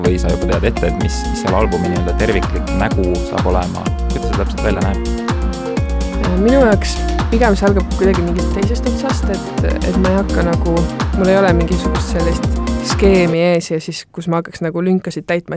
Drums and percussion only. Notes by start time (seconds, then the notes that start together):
0.05 kick, closed hi-hat
0.18 closed hi-hat
0.29 closed hi-hat, open hi-hat, high conga
0.42 closed hi-hat
0.53 kick, snare, clap, closed hi-hat
0.65 closed hi-hat, mid tom
0.77 closed hi-hat, open hi-hat
0.89 closed hi-hat, high conga
1.01 kick, closed hi-hat
1.13 closed hi-hat
1.24 closed hi-hat, open hi-hat
1.37 snare, closed hi-hat
1.48 kick, snare, clap, closed hi-hat
1.61 closed hi-hat, mid tom, high conga
1.72 closed hi-hat, open hi-hat
1.85 snare, closed hi-hat
1.96 kick, closed hi-hat
2.08 closed hi-hat
2.20 open hi-hat, high conga
2.32 clap, closed hi-hat
2.43 kick, snare, clap, closed hi-hat
2.56 closed hi-hat, mid tom
2.67 closed hi-hat, open hi-hat
2.80 closed hi-hat, high conga
2.91 kick, closed hi-hat
3.04 closed hi-hat
3.15 closed hi-hat, open hi-hat
3.27 snare, closed hi-hat
3.38 kick, snare, clap, closed hi-hat
3.51 snare, closed hi-hat, mid tom, high conga
3.62 closed hi-hat, open hi-hat
3.75 snare, closed hi-hat
3.86 kick, closed hi-hat
3.99 closed hi-hat
4.10 closed hi-hat, open hi-hat, high conga
4.23 closed hi-hat
4.34 kick, snare, clap, closed hi-hat
4.46 closed hi-hat, mid tom
4.58 closed hi-hat, open hi-hat
4.70 closed hi-hat, high conga
4.81 kick, closed hi-hat
4.94 closed hi-hat
5.05 closed hi-hat, open hi-hat
5.18 snare, closed hi-hat
5.29 kick, snare, clap, closed hi-hat
5.42 closed hi-hat, mid tom, high conga
5.53 closed hi-hat, open hi-hat
5.66 snare, closed hi-hat
5.77 kick, closed hi-hat
5.89 closed hi-hat
6.01 open hi-hat, high conga
6.13 clap, closed hi-hat
6.24 kick, snare, clap, closed hi-hat
6.37 closed hi-hat, mid tom
6.48 closed hi-hat, open hi-hat
6.61 closed hi-hat, mid tom, high conga
6.72 kick, closed hi-hat
6.85 closed hi-hat
6.96 snare, closed hi-hat, open hi-hat
7.08 snare, closed hi-hat
7.19 kick, snare, clap, closed hi-hat
7.32 snare, closed hi-hat, mid tom, high conga
7.43 closed hi-hat, open hi-hat
7.56 snare, closed hi-hat
7.67 kick, closed hi-hat
7.80 cross-stick, closed hi-hat
7.91 closed hi-hat, open hi-hat, high conga
8.04 closed hi-hat
8.15 kick, snare, clap, closed hi-hat
8.27 closed hi-hat, mid tom
8.39 cross-stick, closed hi-hat, open hi-hat
8.51 closed hi-hat, high conga
8.62 kick, closed hi-hat
8.75 closed hi-hat
8.86 cross-stick, closed hi-hat, open hi-hat
8.99 snare, closed hi-hat
9.10 kick, snare, clap, closed hi-hat
9.23 closed hi-hat, mid tom, high conga
9.34 closed hi-hat, open hi-hat
9.46 snare, closed hi-hat
9.58 kick, closed hi-hat
9.70 cross-stick, closed hi-hat
9.81 open hi-hat, high conga
9.94 clap, closed hi-hat
10.05 kick, snare, clap, closed hi-hat
10.18 closed hi-hat, mid tom
10.29 closed hi-hat, open hi-hat
10.42 closed hi-hat, high conga
10.53 kick, closed hi-hat
10.66 closed hi-hat
10.77 cross-stick, closed hi-hat, open hi-hat
10.89 snare, closed hi-hat
11.00 kick, snare, clap, closed hi-hat
11.13 snare, closed hi-hat, mid tom, high conga
11.24 closed hi-hat, open hi-hat
11.37 snare, closed hi-hat
11.48 kick, closed hi-hat
11.61 cross-stick, closed hi-hat
11.72 closed hi-hat, open hi-hat, high conga
11.84 closed hi-hat
11.96 kick, snare, clap, closed hi-hat
12.08 closed hi-hat, mid tom
12.20 closed hi-hat, open hi-hat
12.32 closed hi-hat, high conga
12.43 kick, closed hi-hat
12.56 closed hi-hat
12.67 cross-stick, closed hi-hat, open hi-hat
12.80 snare, closed hi-hat
12.91 kick, snare, clap, closed hi-hat
13.03 closed hi-hat, mid tom, high conga
13.15 closed hi-hat, open hi-hat
13.27 snare, closed hi-hat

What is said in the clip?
või sa juba tead ette, et mis, mis selle albumi nii-öelda terviklik nägu saab olema, kuidas see täpselt välja näeb? minu jaoks pigem see algab kuidagi mingist teisest otsast, et, et ma ei hakka nagu, mul ei ole mingisugust sellist skeemi ees ja siis, kus ma hakkaks nagu lünkasid täitma,